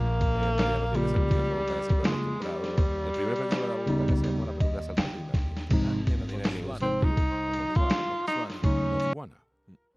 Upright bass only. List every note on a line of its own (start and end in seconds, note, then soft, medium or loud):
0.00 1.16 A#1 loud
1.16 1.77 C#2 medium
1.90 2.03 C#2 medium
2.78 3.08 D#2 loud
3.87 4.99 D#2 medium
4.97 5.28 D#3 loud
5.34 5.64 D#2 medium
5.71 6.98 G#1 loud
7.02 7.63 C2 medium
7.76 7.88 C2 medium
8.63 8.94 D#2 loud